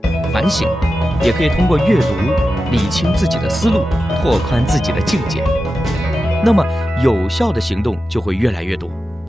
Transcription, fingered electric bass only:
\new Staff \with { instrumentName = "Fingered electric bass" } { \clef bass \time 4/4 \key e \major \tempo 4 = 155 e,8 r16 gis,8 r16 gis,16 r16 e,8. b,,8 r16 cis,16 r16 | b,,8 r16 b,8 r16 fis,16 r16 b,,8 r16 dis,8. e,8 | e,8 r16 gis,8 r16 gis,16 r16 e,8. b,,8 r16 gis,,16 r16 | dis,8 r16 gis,8 r16 dis,16 r16 e,,8 r16 gis,,8. dis,8 |
e,1~ | e,1 | }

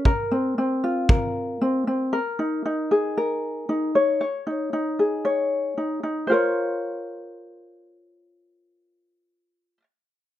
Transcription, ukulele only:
\new Staff \with { instrumentName = "Ukulele" } { \time 4/4 \key bes \minor \tempo 4 = 115 bes'8 c'8 c'8 f'8 bes'4 c'8 c'8 | bes'8 ees'8 ees'8 aes'8 bes'4 ees'8 des''8 | des''8 ees'8 ees'8 aes'8 des''4 ees'8 ees'8 | <f' bes' c'' des''>1~ |
<f' bes' c'' des''>1 | }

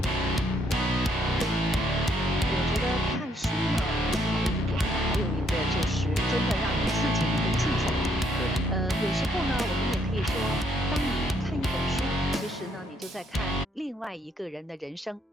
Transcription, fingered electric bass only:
\new Staff \with { instrumentName = "Fingered electric bass" } { \clef bass \time 4/4 \key b \minor \tempo 4 = 88 b,,,8 b,,,8 b,,8 b,,,8 a,,8 d,,8 fis,,8 e,,8 | b,,,8 r8 a,,8 d,,8 a,,8 b,,,8 d,,8 b,,,8 | b,,,8 b,,,8 b,,8 b,,,8 a,,4 b,,,4 | b,,,8 b,,,8 a,,8 b,,,8 fis,,8 b,,,8 d,,8 fis,,8 |
e,,8 b,,,8 eis,,8 fis,,8 r4. fis,,8 | }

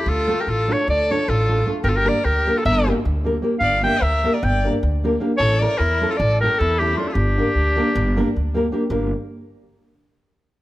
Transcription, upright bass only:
\new Staff \with { instrumentName = "Upright bass" } { \clef bass \time 9/8 \tempo 4. = 102 d,4 a,,4 d,4 a,,4. | g,,4 d,4 g,,4 d,4. | g,,4 d,4 g,,4 d,4. | a,,4 e,4 a,,4 e,4. |
g,,4 d,4 g,,4 d,4. | g,,8 r1 | }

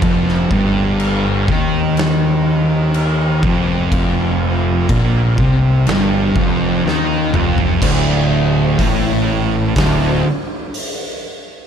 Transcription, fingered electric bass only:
\new Staff \with { instrumentName = "Fingered electric bass" } { \clef bass \time 4/4 \key d \phrygian \tempo 4 = 62 f,,8 g,,4 ees,2 f,,8~ | f,,4 bes,,8 c,8 g,,8 f,,8 ees,8 f,,8 | d,,4 a,,4 d,,8 r4. | }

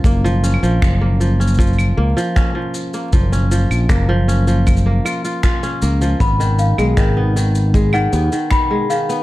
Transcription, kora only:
\new Staff \with { instrumentName = "Kora" } { \time 4/4 \key fis \major \tempo 4 = 78 ais16 eis16 cis'16 eis8 ais16 eis16 cis'16 eis16 r16 ais16 eis16 cis'16 eis8 ais16 | eis16 cis'16 eis16 r16 ais16 eis16 cis'16 eis8 ais16 eis'16 eis'16 eis'16 cis'16 ais16 eis16 | b16 dis8 gis16 dis16 b16 dis16 r16 gis16 dis16 b16 dis8 gis16 dis16 b16 | }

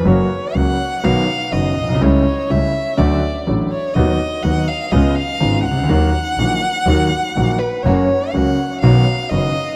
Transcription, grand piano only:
\new Staff \with { instrumentName = "Grand piano" } { \clef bass \time 4/4 \key fis \major \tempo 4 = 123 <fis, cis fis ais fis'>8 r8 <cis, cis fis ais fis'>8 r8 <b,, b, dis fis b fis'>8 r8 <fis,, fis, dis fis b fis'>8 r32 ais,,32 b,,32 bis,,32 | <cis, cis g a e'>8 r8 <cis, cis g a e'>8 r8 <d, d fis a fis'>8 r8 <a,, a, d fis a fis'>8 r8 | <dis, dis fis b fis'>8 r8 <dis, dis fis b fis'>8 r8 <cis, cis gis b eis'>8 r8 <gis,, gis, cis gis b eis'>8 r32 bis,,32 cis,32 d,32 | <dis, dis fis ais fis'>8 r8 <ais,, ais, dis fis ais fis'>8 r8 <dis, dis fis ais fis'>8 r8 <ais,, ais, dis fis ais fis'>8 r8 |
<fis, cis fis ais fis'>8 r8 <cis, cis fis ais fis'>8 r8 <b,, b, dis fis b fis'>8 r8 <fis,, fis, dis fis b fis'>8 r8 | }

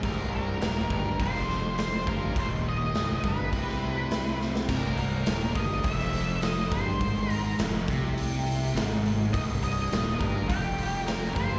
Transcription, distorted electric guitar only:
\new Staff \with { instrumentName = "Distorted electric guitar" } { \clef bass \time 4/4 \key f \major \tempo 4 = 103 c,4 ees,8 g,8 f,4. g,8 | ees,4 c,8 g,8 c2 | c,4 dis,8 g,8 f,4. g,8 | aes,4 f,8 c4. aes,4 |
c,4 ees,8 g,8 f,4. g,8 | }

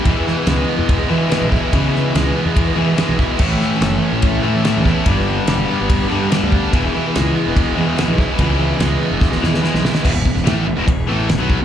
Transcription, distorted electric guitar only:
\new Staff \with { instrumentName = "Distorted electric guitar" } { \clef bass \time 4/4 \key e \major \tempo 4 = 144 e8 e8 gis8 b8 gis8 e8 gis8 e'8 | e8 e8 gis8 b8 gis8 e8 gis8 e'8 | a,8 e8 a8 cis'8 a8 e8 a8 e'8 | g,8 d8 g8 b8 g8 d8 g8 d'8 |
e8 e8 gis8 b8 gis8 e8 gis8 e'8 | e8 e8 gis8 b8 gis8 e8 gis8 e'8 | <e, b,>16 <e, b,>16 <e, b,>16 <e, b,>16 <a, e a>8 <e, b,>16 <e, b,>16 <e, b,>8 <a, e a>8 <e, b,>16 <b, fis b>8 <e, b,>16 | }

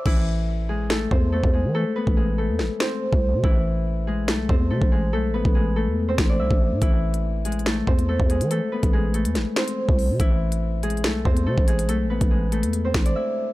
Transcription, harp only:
\new Staff \with { instrumentName = "Harp" } { \time 4/4 \key a \minor \tempo 4 = 142 <e e'>4. <gis gis'>8 <a a'>8 <c' c''>8 <a a'>8 <gis gis'>8 | <a a'>8 <b b'>8 <gis gis'>8 <a a'>4 <c' c''>4. | <e e'>4. <gis gis'>8 <a a'>8 <c' c''>8 <a a'>8 <gis gis'>8 | <a a'>8 <b b'>8 <gis gis'>8 <a a'>8. <c' c''>8 <d' d''>16 <e' e''>8 r8 |
<e e'>4. <gis gis'>8 <a a'>8 <c' c''>8 <a a'>8 <gis gis'>8 | <a a'>8 <b b'>8 <gis gis'>8 <a a'>4 <c' c''>4. | <e e'>4. <gis gis'>8 <a a'>8 <c' c''>8 <a a'>8 <gis gis'>8 | <a a'>8 <b b'>8 <gis gis'>8 <a a'>8. <c' c''>8 <d' d''>16 <e' e''>8 r8 | }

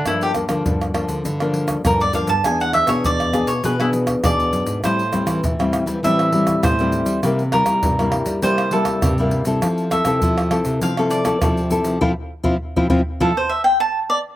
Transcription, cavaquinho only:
\new Staff \with { instrumentName = "Cavaquinho" } { \time 4/4 \key f \major \tempo 4 = 100 e'16 g'16 r2 r8 bes'16 d''16 f''16 a''16 | gis''16 ges''16 e''16 des''16 d''8. des''16 b'16 e'16 r8 d''4 | c''4 r4 e''4 c''4 | r8 bes'4. c''8 a'4. |
r8 e''4. f''8 d''4. | r2 a'16 c''16 e''16 g''16 a''8 d''8 | }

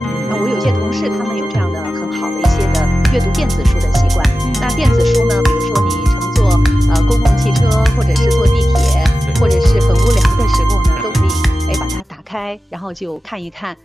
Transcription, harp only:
\new Staff \with { instrumentName = "Harp" } { \time 4/4 \key f \dorian \tempo 4 = 100 aes8 ees'8 g'8 ees'8 g'8 c'8 ees'8 g'8 | <f, g'>8 c'8 g'8 aes8 g'8 c'8 g'8 aes8 | <bes, f'>8 d'8 f'8 aes8 f'8 d'8 f'8 aes8 | <c g'>8 c'8 g'8 bes8 g'8 c'8 g'8 bes8 |
<aes g'>8 ees'8 f'16 g'16 c'8 f'16 g'16 ees'8 g'8 c'8 | }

